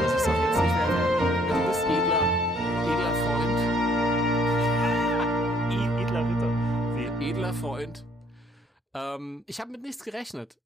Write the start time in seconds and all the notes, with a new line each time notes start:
Already playing: D#2 D#4 G4 C5
0.24 D#2 G3 A4 A5
0.52 A#3 D4 F4 A#4
0.56 F1 F2 A#4 A#5
0.85 F1 F2 D4 C5 C6
1.18 F1 F2 D4 A#4 A#5
1.48 C4 D#4 F4 A4 A5
1.53 F1 F2 A4
1.86 F1 F2 D#4
2.20 F1 F2 D#4
2.55 A#1 A#2 D4 A#4 A#5
2.63 A#3
2.70 D4
2.77 F4
2.84 D5